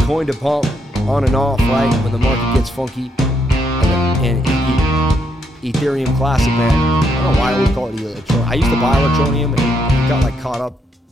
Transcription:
0.00 kick, ride
0.32 ride
0.48 snare
0.63 snare, ride
0.95 picked electric bass G#1, overdriven electric guitar G#2, ride
1.27 picked electric bass G#1, overdriven electric guitar G#2, kick, ride
1.59 picked electric bass A#1, overdriven electric guitar A#2, kick, ride
1.91 picked electric bass G#1, overdriven electric guitar G#2, snare, ride
2.22 picked electric bass A#1, overdriven electric guitar A#2, kick, ride
2.55 kick, ride
2.87 ride
3.19 picked electric bass C2, overdriven electric guitar C3, snare, ride
3.51 picked electric bass C2, overdriven electric guitar C3, kick, ride
3.83 picked electric bass F2, overdriven electric guitar F3, kick, ride
4.14 picked electric bass C2, overdriven electric guitar C3, ride
4.46 picked electric bass C2, overdriven electric guitar C3, snare, ride
4.78 picked electric bass D#2, overdriven electric guitar D#3, kick, ride
4.95 snare
5.10 kick, ride
5.42 ride
5.74 snare, ride
6.06 picked electric bass C2, overdriven electric guitar C3, ride
6.38 picked electric bass A#1, overdriven electric guitar A#2, kick, ride
6.70 picked electric bass D#2, overdriven electric guitar D#3, kick, ride
7.02 picked electric bass C2, overdriven electric guitar C3, snare, ride
7.34 picked electric bass G2, overdriven electric guitar G3, kick, ride
7.50 snare
7.66 kick, ride
7.97 ride
8.14 snare
8.29 picked electric bass A#1, overdriven electric guitar A#2, snare, ride
8.62 picked electric bass A#1, overdriven electric guitar A#2, kick, ride
8.93 picked electric bass D#2, overdriven electric guitar D#3, kick, ride
9.25 picked electric bass A#1, overdriven electric guitar A#2, ride
9.58 picked electric bass A#1, overdriven electric guitar A#2, snare, ride
9.89 picked electric bass C2, overdriven electric guitar C3, kick, ride
10.22 kick, ride
10.54 ride

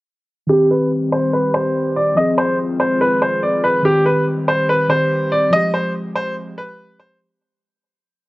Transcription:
0.47 synth keys D#3 C4, analog synth pad D#3 G3 C4 G4, grand piano G4
0.52 synth keys G4
0.71 grand piano B4
1.12 grand piano C5
1.33 grand piano B4
1.54 grand piano C5
1.96 grand piano D5
2.15 analog synth pad D#3 G#3 F4, synth keys F3 C4, grand piano D#5
2.20 synth keys G#4
2.38 grand piano C5
2.80 grand piano C5
3.01 grand piano B4
3.22 grand piano C5
3.43 grand piano D5
3.64 grand piano B4
3.82 synth keys D#3 C4, analog synth pad G3 G4, grand piano G4
3.88 synth keys G4
4.06 grand piano B4
4.48 grand piano C5
4.69 grand piano B4
4.88 synth keys D#3 C4 G4, grand piano C5
5.32 grand piano D5
5.50 synth keys F3 G#3, analog synth pad F3 G#3, grand piano D#5
5.56 synth keys G4
5.74 grand piano C5
6.15 grand piano C5
6.58 grand piano B4
7.00 grand piano C5

